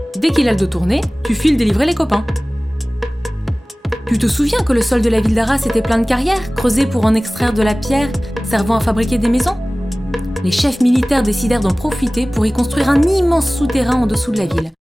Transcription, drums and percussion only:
0.14 closed hi-hat medium
0.29 kick loud
0.36 cross-stick loud
0.51 cross-stick medium
0.58 closed hi-hat medium
1.03 kick loud
1.03 closed hi-hat medium
1.25 cross-stick loud
1.40 cross-stick soft
1.47 closed hi-hat medium
1.70 kick loud
1.91 closed hi-hat medium
2.14 cross-stick loud
2.28 kick loud
2.28 cross-stick medium
2.36 cross-stick soft
2.36 closed hi-hat medium
2.81 closed hi-hat medium
3.02 cross-stick loud
3.25 cross-stick medium
3.25 closed hi-hat medium
3.48 kick loud
3.70 closed hi-hat medium
3.85 kick loud
3.92 cross-stick loud
4.07 cross-stick medium
4.14 closed hi-hat medium
4.29 kick medium
4.59 kick loud
4.59 closed hi-hat medium
4.81 cross-stick loud
4.96 cross-stick soft
5.03 closed hi-hat medium
5.18 cross-stick medium
5.25 kick loud
5.47 closed hi-hat medium
5.70 cross-stick loud
5.85 kick loud
5.85 cross-stick medium
5.92 cross-stick soft
5.92 closed hi-hat medium
6.36 closed hi-hat medium
6.58 cross-stick loud
6.80 cross-stick medium
6.80 closed hi-hat medium
7.03 kick loud
7.25 closed hi-hat soft
7.40 kick loud
7.47 cross-stick loud
7.62 cross-stick medium
7.70 closed hi-hat soft
8.14 kick loud
8.14 closed hi-hat medium
8.37 cross-stick loud
8.51 cross-stick soft
8.59 closed hi-hat medium
8.81 kick loud
9.03 closed hi-hat medium
9.25 cross-stick medium
9.40 kick loud
9.40 cross-stick medium
9.48 cross-stick soft
9.48 closed hi-hat medium
9.92 closed hi-hat medium
10.14 cross-stick loud
10.36 cross-stick medium
10.36 closed hi-hat medium
10.59 kick loud
10.80 closed hi-hat medium
10.95 kick medium
10.95 closed hi-hat soft
11.03 cross-stick medium
11.17 cross-stick medium
11.25 closed hi-hat medium
11.62 closed hi-hat soft
11.70 kick loud
11.70 closed hi-hat medium
11.92 cross-stick loud
12.07 cross-stick soft
12.07 closed hi-hat soft
12.14 closed hi-hat medium
12.36 kick loud
12.58 closed hi-hat medium
12.80 cross-stick loud
12.95 kick loud
12.95 cross-stick medium
13.03 cross-stick soft
13.03 closed hi-hat medium
13.47 closed hi-hat medium
13.70 cross-stick loud
13.92 cross-stick medium
13.92 closed hi-hat medium
14.14 kick loud
14.36 closed hi-hat medium
14.51 kick loud
14.58 cross-stick loud

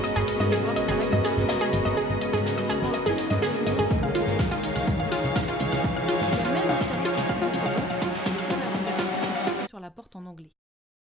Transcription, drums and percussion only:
0.03 closed hi-hat medium
0.27 closed hi-hat medium
0.27 open hi-hat loud
0.40 snare soft
0.52 snare loud
0.52 closed hi-hat medium
0.64 snare soft
0.76 closed hi-hat medium
0.76 open hi-hat medium
0.88 snare soft
1.00 closed hi-hat medium
1.25 snare soft
1.25 closed hi-hat medium
1.25 open hi-hat loud
1.37 snare soft
1.49 snare loud
1.49 closed hi-hat medium
1.73 closed hi-hat medium
1.73 open hi-hat medium
1.86 snare soft
1.97 closed hi-hat medium
2.09 closed hi-hat soft
2.21 closed hi-hat medium
2.21 open hi-hat loud
2.34 snare medium
2.46 snare loud
2.46 closed hi-hat medium
2.58 snare soft
2.69 closed hi-hat medium
2.69 open hi-hat medium
2.82 snare soft
2.93 closed hi-hat medium
3.06 snare medium
3.18 snare soft
3.18 closed hi-hat medium
3.18 open hi-hat loud
3.31 snare soft
3.43 snare loud
3.43 open hi-hat medium
3.66 closed hi-hat medium
3.66 open hi-hat medium
3.90 kick loud
3.90 closed hi-hat medium
4.15 closed hi-hat medium
4.15 open hi-hat loud
4.28 snare soft
4.39 kick loud
4.39 snare loud
4.39 closed hi-hat medium
4.52 snare soft
4.63 closed hi-hat medium
4.63 open hi-hat medium
4.75 snare soft
4.87 kick loud
4.87 closed hi-hat medium
5.12 snare soft
5.12 closed hi-hat medium
5.12 open hi-hat loud
5.23 snare soft
5.35 kick loud
5.35 snare loud
5.35 closed hi-hat medium
5.60 closed hi-hat medium
5.60 open hi-hat medium
5.72 snare soft
5.84 kick loud
5.84 closed hi-hat medium
5.96 closed hi-hat soft
6.08 closed hi-hat medium
6.08 open hi-hat loud
6.21 snare medium
6.32 kick loud
6.32 snare loud
6.32 closed hi-hat medium
6.46 snare soft
6.56 closed hi-hat medium
6.56 open hi-hat medium
6.69 snare soft
6.81 kick loud
6.81 snare loud
6.81 closed hi-hat medium
7.05 closed hi-hat medium
7.05 open hi-hat loud
7.17 snare medium
7.17 closed hi-hat medium
7.29 kick loud
7.42 closed hi-hat medium
7.53 closed hi-hat medium
7.53 open hi-hat medium
7.78 kick loud
7.78 closed hi-hat medium
8.02 kick loud
8.02 closed hi-hat medium
8.02 open hi-hat loud
8.14 snare soft
8.26 kick loud
8.26 snare loud
8.26 closed hi-hat medium
8.38 snare soft
8.50 kick loud
8.50 closed hi-hat medium
8.50 open hi-hat medium
8.74 kick loud
8.74 snare soft
8.74 closed hi-hat medium
8.87 snare soft
8.99 kick loud
8.99 snare loud
8.99 closed hi-hat medium
8.99 open hi-hat loud
9.22 kick loud
9.22 snare loud
9.22 closed hi-hat medium
9.47 kick loud
9.47 closed hi-hat medium
9.47 open hi-hat medium
9.60 snare soft

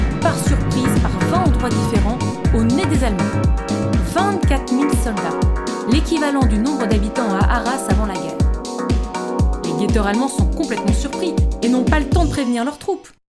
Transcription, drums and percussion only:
0.11 closed hi-hat soft
0.11 tambourine soft
0.11 high conga medium
0.22 open hi-hat loud
0.22 high woodblock medium
0.36 closed hi-hat soft
0.36 tambourine medium
0.46 kick loud
0.46 closed hi-hat medium
0.46 tambourine medium
0.46 high conga medium
0.60 closed hi-hat soft
0.60 tambourine soft
0.71 open hi-hat loud
0.85 closed hi-hat soft
0.85 tambourine medium
0.85 high conga medium
0.85 low conga medium
0.96 kick loud
0.96 snare loud
0.96 closed hi-hat medium
1.10 closed hi-hat soft
1.10 tambourine soft
1.21 open hi-hat loud
1.21 high conga medium
1.21 high woodblock medium
1.35 closed hi-hat soft
1.35 tambourine medium
1.35 low conga medium
1.46 kick loud
1.46 closed hi-hat medium
1.59 closed hi-hat soft
1.59 tambourine soft
1.59 high conga medium
1.71 snare medium
1.71 open hi-hat loud
1.84 closed hi-hat soft
1.84 tambourine medium
1.84 low conga loud
1.95 kick loud
1.95 snare loud
1.95 closed hi-hat medium
2.09 closed hi-hat soft
2.09 tambourine soft
2.09 high conga loud
2.20 open hi-hat loud
2.20 high woodblock medium
2.34 tambourine medium
2.45 kick loud
2.45 closed hi-hat medium
2.45 tambourine medium
2.45 high conga loud
2.59 closed hi-hat soft
2.59 tambourine soft
2.70 open hi-hat loud
2.84 closed hi-hat soft
2.84 tambourine medium
2.84 high conga medium
2.84 low conga medium
2.84 high woodblock medium
2.94 kick loud
2.94 snare loud
2.94 closed hi-hat medium
3.08 closed hi-hat soft
3.08 tambourine soft
3.19 open hi-hat loud
3.19 high conga loud
3.19 high woodblock medium
3.33 closed hi-hat soft
3.33 tambourine medium
3.33 low conga medium
3.44 kick loud
3.44 closed hi-hat medium
3.57 closed hi-hat soft
3.57 tambourine soft
3.57 high conga medium
3.68 snare medium
3.68 open hi-hat loud
3.82 closed hi-hat soft
3.82 tambourine medium
3.82 low conga medium
3.93 kick loud
3.93 snare loud
3.93 closed hi-hat medium
4.07 closed hi-hat soft
4.07 tambourine soft
4.07 high conga loud
4.18 open hi-hat loud
4.18 high woodblock medium
4.32 closed hi-hat soft
4.32 tambourine medium
4.43 kick loud
4.43 closed hi-hat medium
4.57 closed hi-hat soft
4.68 open hi-hat loud
4.82 closed hi-hat soft
4.92 kick loud
4.92 snare loud
4.92 closed hi-hat medium
5.06 closed hi-hat soft
5.17 open hi-hat loud
5.17 high woodblock medium
5.31 closed hi-hat soft
5.42 kick loud
5.42 closed hi-hat medium
5.56 closed hi-hat soft
5.67 snare medium
5.67 open hi-hat loud
5.81 closed hi-hat soft
5.92 kick loud
5.92 snare loud
5.92 closed hi-hat medium
6.06 closed hi-hat soft
6.17 open hi-hat loud
6.17 high woodblock medium
6.30 closed hi-hat soft
6.41 kick loud
6.41 closed hi-hat medium
6.55 closed hi-hat soft
6.66 open hi-hat loud
6.80 closed hi-hat soft
6.91 kick loud
6.91 snare loud
6.91 closed hi-hat medium
7.05 closed hi-hat soft
7.16 open hi-hat loud
7.16 high woodblock medium
7.30 closed hi-hat soft
7.41 kick loud
7.41 closed hi-hat medium
7.55 closed hi-hat soft
7.66 snare medium
7.66 open hi-hat loud
7.79 closed hi-hat soft
7.90 kick loud
7.90 snare loud
7.90 closed hi-hat medium
8.04 closed hi-hat soft
8.15 open hi-hat loud
8.15 high woodblock medium
8.29 closed hi-hat soft
8.40 kick loud
8.40 closed hi-hat medium
8.54 closed hi-hat soft
8.65 open hi-hat loud
8.79 closed hi-hat soft
8.90 kick loud
8.90 snare loud
8.90 closed hi-hat loud
9.04 closed hi-hat soft
9.14 open hi-hat loud
9.14 high woodblock medium
9.28 closed hi-hat soft
9.39 kick loud
9.39 closed hi-hat medium
9.53 closed hi-hat soft
9.64 snare medium
9.64 open hi-hat loud
9.78 closed hi-hat soft
9.89 kick loud
9.89 snare loud
9.89 closed hi-hat loud
10.03 closed hi-hat soft
10.14 open hi-hat loud
10.14 high woodblock medium
10.28 closed hi-hat soft
10.38 kick loud
10.38 closed hi-hat loud
10.52 closed hi-hat soft
10.63 open hi-hat loud
10.77 closed hi-hat soft
10.77 high woodblock medium
10.88 kick loud
10.88 snare loud
10.88 closed hi-hat loud
11.02 closed hi-hat soft
11.13 open hi-hat loud
11.13 high woodblock medium
11.27 closed hi-hat soft
11.38 kick loud
11.38 closed hi-hat medium
11.52 closed hi-hat soft
11.63 snare medium
11.63 open hi-hat loud
11.76 closed hi-hat soft
11.87 kick loud
11.87 snare loud
11.87 closed hi-hat loud
12.01 closed hi-hat soft
12.12 kick loud
12.12 crash medium

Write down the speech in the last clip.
par surprise, par 20 endroits différents, au nez des Allemands. 24 000 soldats, l'équivalent du nombre d'habitants à Arras avant la guerre. Les guetteurs allemands sont complètement surpris et n'ont pas le temps de prévenir leurs troupes.